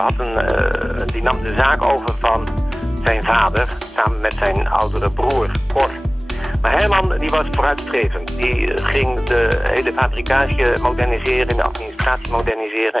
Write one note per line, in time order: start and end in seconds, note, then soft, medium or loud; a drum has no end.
0.00 3.53 A3 medium
0.00 3.53 E4 medium
0.00 3.53 F#4 medium
0.00 3.53 D5 medium
0.08 finger snap loud
0.08 kick loud
0.08 muted conga medium
0.08 djembe tone medium
0.08 maracas medium
0.24 maracas soft
0.35 0.81 E1 medium
0.48 muted conga soft
0.48 djembe slap loud
0.48 djembe tone medium
0.48 maracas medium
0.59 kick loud
0.59 high conga medium
0.59 maracas medium
0.73 muted conga medium
0.73 maracas soft
0.83 1.80 E1 medium
0.83 high conga medium
0.98 muted conga soft
0.98 djembe tone medium
0.98 maracas medium
1.08 finger snap loud
1.08 kick loud
1.08 maracas medium
1.23 1.41 A4 loud
1.23 low conga medium
1.23 maracas soft
1.33 djembe slap medium
1.33 muted conga medium
1.33 high conga medium
1.33 djembe tone medium
1.48 maracas medium
1.58 kick loud
1.58 muted conga medium
1.58 high conga medium
1.58 maracas medium
1.73 djembe slap loud
1.73 maracas soft
1.83 2.03 E4 medium
1.83 muted conga soft
1.83 djembe slap loud
1.83 djembe tone medium
1.98 maracas medium
2.08 finger snap loud
2.08 kick loud
2.08 muted conga medium
2.08 maracas medium
2.23 djembe tone loud
2.23 maracas soft
2.33 2.80 E1 medium
2.33 2.69 D4 loud
2.47 djembe slap loud
2.47 muted conga soft
2.47 maracas medium
2.57 kick loud
2.57 high conga medium
2.57 maracas medium
2.72 3.22 E4 loud
2.72 finger snap medium
2.72 muted conga medium
2.72 djembe slap medium
2.72 djembe tone medium
2.72 maracas soft
2.82 2.95 B1 loud
2.82 high conga loud
2.97 3.54 E1 medium
2.97 muted conga soft
2.97 maracas medium
3.07 finger snap loud
3.07 kick loud
3.07 high conga medium
3.07 djembe tone medium
3.07 maracas medium
3.22 low conga loud
3.22 maracas soft
3.32 muted conga medium
3.32 low conga medium
3.47 maracas medium
3.57 3.69 E1 loud
3.57 11.46 B3 medium
3.57 12.51 E4 medium
3.57 11.46 G4 medium
3.57 11.46 D5 medium
3.57 finger snap medium
3.57 kick loud
3.57 crash loud
3.57 maracas medium
3.71 djembe slap loud
3.71 djembe tone medium
3.71 maracas soft
3.81 finger snap medium
3.81 open hi-hat medium
3.81 djembe slap loud
3.81 maracas loud
3.96 maracas soft
4.06 kick loud
4.06 djembe tone medium
4.06 maracas medium
4.21 maracas soft
4.31 4.78 E1 medium
4.31 finger snap medium
4.31 open hi-hat medium
4.31 maracas medium
4.46 djembe slap loud
4.46 maracas soft
4.56 kick loud
4.56 djembe tone medium
4.56 maracas medium
4.81 5.77 G1 medium
4.81 open hi-hat loud
4.81 maracas medium
4.95 open hi-hat medium
4.95 djembe tone loud
4.95 maracas soft
5.06 kick loud
5.06 maracas medium
5.21 5.38 A4 loud
5.21 maracas soft
5.29 finger snap medium
5.29 open hi-hat medium
5.29 djembe slap medium
5.29 maracas medium
5.45 djembe tone medium
5.45 maracas soft
5.55 finger snap loud
5.55 kick loud
5.55 maracas medium
5.70 djembe slap loud
5.70 maracas soft
5.80 6.00 E4 loud
5.80 finger snap medium
5.80 open hi-hat medium
5.80 djembe slap loud
5.80 djembe tone medium
5.80 maracas loud
5.95 maracas soft
6.05 kick loud
6.05 maracas medium
6.20 maracas soft
6.30 6.76 E1 medium
6.30 finger snap medium
6.30 open hi-hat medium
6.30 djembe tone medium
6.30 maracas loud
6.44 djembe slap loud
6.44 maracas soft
6.54 kick loud
6.54 maracas medium
6.69 djembe slap medium
6.69 djembe tone loud
6.79 6.91 B1 loud
6.79 open hi-hat medium
6.79 maracas medium
6.94 7.51 E1 medium
6.94 maracas soft
7.04 kick loud
7.04 maracas medium
7.19 7.25 D4 loud
7.19 djembe tone medium
7.19 maracas soft
7.28 7.38 D4 medium
7.28 finger snap medium
7.28 open hi-hat medium
7.28 maracas medium
7.43 7.93 D4 loud
7.43 maracas soft
7.53 7.66 E1 loud
7.53 finger snap loud
7.53 kick loud
7.53 djembe tone medium
7.53 maracas medium
7.68 djembe slap loud
7.68 maracas soft
7.78 finger snap medium
7.78 open hi-hat medium
7.78 djembe slap loud
7.78 maracas medium
7.93 maracas soft
8.03 kick loud
8.03 djembe tone medium
8.03 maracas medium
8.18 maracas soft
8.28 8.75 E1 medium
8.28 finger snap medium
8.28 open hi-hat medium
8.28 maracas loud
8.42 djembe slap loud
8.42 djembe tone loud
8.42 maracas soft
8.53 kick loud
8.53 maracas medium
8.77 9.74 G1 medium
8.77 open hi-hat medium
8.77 maracas loud
8.92 open hi-hat medium
8.92 djembe tone medium
8.92 maracas soft
9.02 kick loud
9.02 maracas soft
9.17 9.34 A4 loud
9.17 maracas soft
9.27 finger snap medium
9.27 open hi-hat medium
9.27 djembe slap medium
9.27 djembe tone loud
9.27 maracas medium
9.42 maracas soft
9.52 finger snap medium
9.52 kick loud
9.52 maracas medium
9.66 djembe slap loud
9.66 maracas soft
9.76 9.97 E4 loud
9.76 finger snap medium
9.76 open hi-hat medium
9.76 djembe slap loud
9.76 djembe tone medium
9.76 maracas medium
9.91 maracas soft
10.01 kick loud
10.01 maracas medium
10.16 djembe tone loud
10.16 maracas soft
10.26 10.73 E1 medium
10.26 10.63 D4 medium
10.26 finger snap medium
10.26 open hi-hat medium
10.26 maracas medium
10.40 djembe slap loud
10.40 maracas soft
10.51 kick loud
10.51 maracas medium
10.65 11.15 E4 loud
10.65 djembe slap medium
10.65 djembe tone medium
10.65 maracas soft
10.76 10.88 B1 loud
10.76 kick medium
10.76 open hi-hat medium
10.76 maracas medium
10.91 11.25 E1 medium
10.91 maracas soft
11.00 kick loud
11.00 djembe tone loud
11.00 maracas medium
11.16 maracas soft
11.26 11.47 E1 medium
11.26 finger snap medium
11.26 open hi-hat medium
11.26 maracas medium
11.40 maracas soft
11.50 11.62 E1 loud
11.50 12.51 A3 medium
11.50 12.51 F#4 medium
11.50 12.51 D5 medium
11.50 finger snap medium
11.50 kick loud
11.50 maracas medium
11.65 djembe slap medium
11.65 djembe tone medium
11.65 maracas soft
11.75 finger snap medium
11.75 open hi-hat medium
11.75 djembe slap loud
11.75 maracas medium
11.90 maracas soft
11.99 kick loud
11.99 clap loud
11.99 djembe tone medium
11.99 maracas medium
12.15 maracas soft
12.25 12.51 E1 medium
12.25 finger snap medium
12.25 open hi-hat medium
12.25 maracas medium
12.39 djembe slap loud
12.39 maracas soft